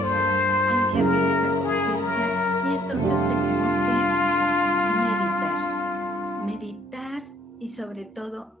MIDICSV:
0, 0, Header, 1, 4, 480
1, 0, Start_track
1, 0, Key_signature, -1, "major"
1, 0, Tempo, 977199
1, 948, Tempo, 1081081
1, 1419, Time_signature, 4, 2, 24, 8
1, 3748, End_track
2, 0, Start_track
2, 0, Title_t, "Muted trumpet"
2, 0, Program_c, 0, 59
2, 15, Note_on_c, 0, 72, 77
2, 481, Note_on_c, 0, 70, 81
2, 488, Note_off_c, 0, 72, 0
2, 793, Note_off_c, 0, 70, 0
2, 805, Note_on_c, 0, 68, 65
2, 979, Note_on_c, 0, 70, 65
2, 986, Note_off_c, 0, 68, 0
2, 1358, Note_off_c, 0, 70, 0
2, 1440, Note_on_c, 0, 65, 73
2, 2962, Note_off_c, 0, 65, 0
2, 3748, End_track
3, 0, Start_track
3, 0, Title_t, "String section"
3, 0, Program_c, 1, 48
3, 0, Note_on_c, 1, 55, 62
3, 0, Note_on_c, 1, 58, 55
3, 0, Note_on_c, 1, 65, 56
3, 0, Note_on_c, 1, 69, 62
3, 443, Note_off_c, 1, 58, 0
3, 444, Note_off_c, 1, 65, 0
3, 445, Note_off_c, 1, 69, 0
3, 446, Note_off_c, 1, 55, 0
3, 451, Note_on_c, 1, 54, 60
3, 452, Note_on_c, 1, 64, 55
3, 454, Note_on_c, 1, 61, 55
3, 456, Note_on_c, 1, 70, 65
3, 1407, Note_off_c, 1, 54, 0
3, 1408, Note_off_c, 1, 61, 0
3, 1408, Note_off_c, 1, 64, 0
3, 1409, Note_off_c, 1, 70, 0
3, 1415, Note_on_c, 1, 62, 51
3, 1418, Note_on_c, 1, 65, 52
3, 1420, Note_on_c, 1, 55, 57
3, 1420, Note_on_c, 1, 69, 63
3, 2937, Note_off_c, 1, 62, 0
3, 2940, Note_off_c, 1, 65, 0
3, 2942, Note_off_c, 1, 55, 0
3, 2942, Note_off_c, 1, 69, 0
3, 3748, End_track
4, 0, Start_track
4, 0, Title_t, "Grand piano"
4, 0, Program_c, 2, 0
4, 0, Control_c, 2, 64, 127
4, 0, Note_on_c, 2, 43, 43
4, 0, Note_on_c, 2, 50, 40
4, 0, Note_on_c, 2, 58, 40
4, 0, Note_on_c, 2, 65, 38
4, 0, Note_on_c, 2, 69, 46
4, 448, Note_off_c, 2, 43, 0
4, 454, Note_off_c, 2, 50, 0
4, 456, Note_on_c, 2, 42, 46
4, 460, Note_off_c, 2, 58, 0
4, 464, Control_c, 2, 64, 0
4, 464, Note_on_c, 2, 49, 45
4, 467, Note_off_c, 2, 65, 0
4, 475, Note_off_c, 2, 69, 0
4, 476, Note_on_c, 2, 58, 43
4, 482, Note_on_c, 2, 64, 41
4, 482, Note_on_c, 2, 68, 52
4, 558, Control_c, 2, 64, 127
4, 1389, Note_on_c, 2, 41, 50
4, 1404, Note_on_c, 2, 48, 47
4, 1419, Note_off_c, 2, 42, 0
4, 1419, Note_on_c, 2, 57, 48
4, 1422, Note_off_c, 2, 49, 0
4, 1424, Control_c, 2, 64, 0
4, 1428, Note_off_c, 2, 58, 0
4, 1430, Note_off_c, 2, 64, 0
4, 1430, Note_off_c, 2, 68, 0
4, 1432, Note_on_c, 2, 62, 49
4, 1444, Note_on_c, 2, 67, 61
4, 1495, Control_c, 2, 64, 127
4, 2929, Note_off_c, 2, 41, 0
4, 2944, Note_off_c, 2, 48, 0
4, 2959, Note_off_c, 2, 57, 0
4, 2972, Note_off_c, 2, 62, 0
4, 2984, Note_off_c, 2, 67, 0
4, 3748, End_track
0, 0, End_of_file